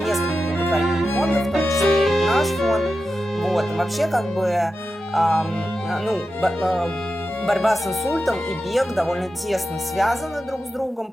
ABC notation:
X:1
M:3/4
L:1/8
Q:1/4=116
K:Ab
V:1 name="Violin"
a2 f g a f | e2 c2 d2 | c2 f e d c | e g a f g e |
f e f3 a | g b c' b a f | g4- g z |]
V:2 name="Violin"
c4 d2 | d2 c2 d2 | c4- c z | A2 c4 |
B2 A2 d2 | B4 A2 | B4- B z |]
V:3 name="Viola"
F E F3 z | E G A G F G | A4 z2 | A6- |
A6 | D4 C2 | E4- E z |]
V:4 name="Cello" clef=bass
F,,4 D,,2 | E,,2 F,,2 E,,2 | A,,4- A,, z | A,,6 |
F,,4 D,,2 | E,,4 F,,2 | E,,4- E,, z |]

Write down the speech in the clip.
несколько благотворительных фондов, в том числе и в наш фонд. Вот. И вообще, как бы, эм, ну, б- борьба с инсультом и бег довольно тесно связаны друг с другом,